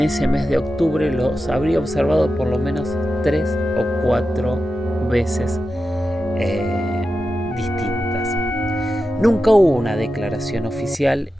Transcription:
Already playing: C#2 G#3 F4 F5
0.44 G#3 F4 C#5
0.91 C#2 C5
1.39 G#3 F4 A#4
1.87 D#2 G#3 F#4 G#4
2.36 G#3 F#4
2.85 D#2 C5
3.33 G#3 F#4
3.80 D#2
4.26 G#3 F#4
4.75 D#2
5.21 G#3 F#4
5.68 F2 C#5
6.13 G#3 F4
6.58 F2 F5
7.04 G#3 F4 G#5
7.51 F#2 A#3 F4 F#5
8.02 A#3 F4
8.51 G#2 C4 D#4
9.02 C4 D#4 D#5
9.56 C#3 C#4 F4 D#5
10.14 C#4 F4
10.69 C#3 C#5

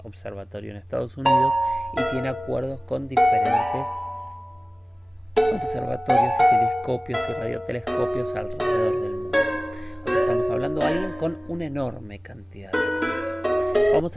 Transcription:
Already playing: B4 G5
1.25 C#5 A#5
1.97 A#4 E5
3.17 A#4 F#5
3.45 D5 B5
5.36 A4 F#5
6.09 C#5 A5
6.39 A#4 F#5
7.13 A#4 E5
7.87 F#4 D#5
8.60 F#4 C#5
9.33 D#4 C#5
9.44 C5
10.07 F#4 D#5
10.81 D#4 C5
12.73 D#4 B4
13.02 E4 C5
13.20 C#5
13.44 F#4 D#5
13.75 G#4 D#5
13.86 E5

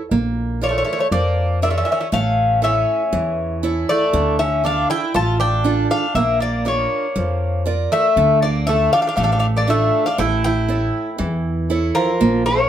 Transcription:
0.11 A#1 A#3
0.61 A#3 F4 A#4 C#5 D5
0.69 A3 C#5
0.78 A3 C#5
0.84 A3 C#5
0.93 A3 C#5
0.99 A3 C#5
1.11 F2 F3 A#3 D5
1.62 A#3 F4 A#4 D5 E5
1.70 C#4 E5
1.78 C#4 E5
1.85 C#4 E5
1.92 C#4 E5
2.00 C#4 E5
2.12 A1 A3 C#4 F5
2.62 C#4 E4 A4 C#5 E5
3.13 E2 E3
3.63 E4 A4 C#5
3.89 A3 D5
4.13 D2 D3
4.39 C#4 E5
4.64 D4 F4 A4 F5
4.90 E4 G5
5.14 A1 A3 F4 A5
5.40 D4 G5
5.64 D4 F4 A4
5.91 D4 F5
6.15 A#1 A#3 E5
6.40 A#3 D5
6.65 A#3 D4 F4 A#4 C#5
7.16 F2 F3
7.66 F4 A#4 D5
7.92 A3 E5
8.16 D2 D3
8.42 A#3 D5
8.67 A3 D4 F4 A4 E5
8.93 D4 F5
9.01 D4 F5
9.07 D4 F5
9.16 A1 A3 D4 F5
9.23 D4 F5
9.32 D4 F5
9.39 D4 F5
9.57 A#3 D5
9.67 A3 D4 F4 A4 E5
10.06 D4 F5
10.18 A1 A3 E4 G5
10.44 E4 G5
10.68 E4 A4 C#5
11.18 E2 E3
11.70 E4 A4 C#5
11.95 F3 A#4
12.21 A#1 A#3
12.46 A#3 C#5

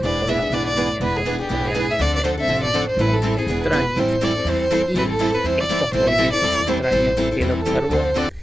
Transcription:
0.00 E1 E3 B3 D4 G#4 D5
0.05 B4
0.27 E3 B3 D4 G#4 B4 E5
0.40 B3 D4 G#4
0.50 B1 E3 B3 D4 G#4 B4 D5
0.67 D5
0.76 E3 B3 D4 G#4 B4
1.00 E1 E3 B3 D4 G#4 B4
1.17 G#4
1.26 E3 B3 D4 G#4 B4
1.38 B3 D4 G4 G#4
1.49 B1 E3 B3 D4 G#4 B4
1.67 G#4
1.74 E3 B3 D4 G#4 B4
1.91 E5
1.99 D2 D3 F3 C4 D4 A4 D5
2.15 D5
2.24 D3 F3 C4 D4 A4 C5
2.38 C4 D4 A4 E5
2.48 A1 D3 F3 C4 D4 A4
2.64 D5
2.74 D3 F3 C4 D4 A4
2.89 C5
2.97 A1 E3 G3 C4 E4 A4 B4
3.14 A4
3.22 E3 G3 C4 E4 A4
3.37 C4 E4 G#4 A4
3.47 E1 E3 B3 D4 G#4 B4
3.64 B4
3.73 E3 B3 D4 G#4 B4
3.96 A1 E3 G3 C4 E4 A4 C5
4.21 E3 G3 C4 E4 A4 D5
4.35 C4 E4 A4
4.44 E2 E3 G3 C4 E4 A4
4.49 C5
4.62 C5
4.71 E3 G3 C4 E4 A4
4.94 A1 E3 G3 C4 E4 A4 B4
5.10 A4
5.19 E3 G3 C4 E4 A4
5.32 C4 E4 A4 B4
5.44 E2 E3 G3 C4 E4 A4 C5
5.60 D5
5.69 E3 G3 C4 E4 A4
5.92 A1 E3 G3 C4 E4 A4 C5
6.08 E5
6.18 E3 G3 C4 E4 A4
6.32 C4 E4 A4 D5
6.42 E2 E3 G3 C4 E4 A4
6.67 E3 G3 C4 E4 A4 C5
6.82 C5
6.91 A1 E3 G3 C4 E4 A4
7.17 E3 G3 C4 E4 A4
7.31 C4 E4 A4
7.40 E2 E3 G3 C4 E4 A4
7.59 A4
7.66 E3 G3 C4 E4 A4
7.89 D2 D3 F3 C4 D4 A4 C5
8.16 D3 F3 C4 D4 A4 D5

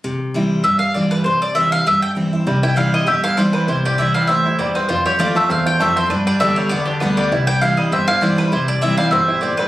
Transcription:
0.04 C3
0.34 E3 G3 C4 E4
0.64 G2 E5
0.79 F5
0.94 E3 G3 C4 E4 D5
1.11 B4
1.24 C3 C5
1.42 D5
1.55 E3 G3 C4 E4 E5
1.72 F5
1.86 G2 E5
2.02 G5
2.15 E3 G3 C4 E4
2.33 C4 E4
2.47 C2 C3 G3
2.63 E4 G5
2.76 E3 G3 C4 E4 F5
2.94 E4 D#5
3.07 G1 G2 G4 E5
3.24 E4 F5
3.37 E3 G3 C4 E4 D5
3.53 G3 B4
3.68 C2 C3 E4 C5
3.85 G4 D5
3.98 E3 G3 C4 E4 E5
4.14 G3 F5
4.27 D2 A2 C4 E5
4.46 E4
4.59 E2 G2 G3 D5
4.75 C4 B4
4.89 F2 F4 C5
5.06 G4 C#5
5.19 F3 A3 C4 F4 D5
5.35 A3 C4 F4 E5
5.50 E2 C4 F5
5.66 F4 G5
5.80 F2 A3 E5
5.96 C4 C5
6.10 G2 D4 B4
6.27 G3 D5
6.40 D3 G3 B3 D4 G4 E5
6.56 G3 C#5
6.69 E2 D3 B3 D5
6.86 D4 G4
7.00 D2 D3 G3 B3 G4 B4
7.17 G3 D5
7.31 C2 C3 E4
7.47 G3 G5
7.61 E3 G3 C4 E4 F5
7.77 G3 D#5
7.92 G1 G2 C4 E5
8.08 E4 F5
8.21 E3 G3 C4 E4 D5
8.38 G3 B4
8.52 C2 C3 E4 C5
8.68 D5
8.81 E3 G3 C4 E4 E5
8.97 G3 C4 E4 F5
9.11 G1 C4 E5
9.28 E4
9.41 A2 C4 D5
9.57 G3 B4

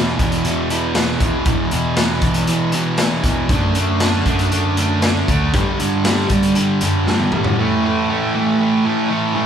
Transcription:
Already playing: E2 B2 E3
0.19 E2 B2 E3, kick, closed hi-hat
0.32 closed hi-hat
0.45 E2 B2 E3, closed hi-hat
0.70 E2 B2 E3, closed hi-hat
0.95 E2 B2 E3, snare, closed hi-hat
1.20 E2 B2 E3, kick, closed hi-hat
1.45 E2 B2 E3, kick, closed hi-hat
1.71 E2 B2 E3, closed hi-hat
1.96 E2 B2 E3, snare, closed hi-hat
2.21 E2 B2 E3, kick, closed hi-hat
2.34 closed hi-hat
2.47 E2 B2 E3, closed hi-hat
2.72 E2 B2 E3, closed hi-hat
2.97 E2 B2, snare, closed hi-hat
3.02 E3
3.24 E2 B2 E3, kick, closed hi-hat
3.49 F#2 D3 A3 D4, kick, closed hi-hat
3.75 D3 A3 D4, closed hi-hat
4.00 D3 A3 D4, snare, closed hi-hat
4.26 F#2 D3 A3 D4, kick, closed hi-hat
4.39 closed hi-hat
4.51 D3 A3 D4, closed hi-hat
4.77 D3 A3 D4, closed hi-hat
5.02 D3 A3 D4, snare, closed hi-hat
5.28 D2 D3 A3 D4, kick, closed hi-hat
5.53 G2 D3 G3, kick, closed hi-hat
5.79 G2 D3 G3, closed hi-hat
6.05 G2 D3 G3, snare, closed hi-hat
6.30 G2 D3 G3, kick, closed hi-hat
6.43 closed hi-hat
6.55 G2 D3 G3, closed hi-hat
6.81 F#2 G2 D3 G3, closed hi-hat
7.07 G2 D3 G3, snare
7.20 high tom
7.32 G2 A2 D3 G3, mid tom
7.44 floor tom
7.59 A2 E3 A3
7.84 A2 E3 A3
8.09 A2 E3 A3
8.34 A2 E3 A3
8.60 A2 E3 A3
8.85 A2 E3 A3
9.09 A2 E3 A3
9.34 A2 E3 A3

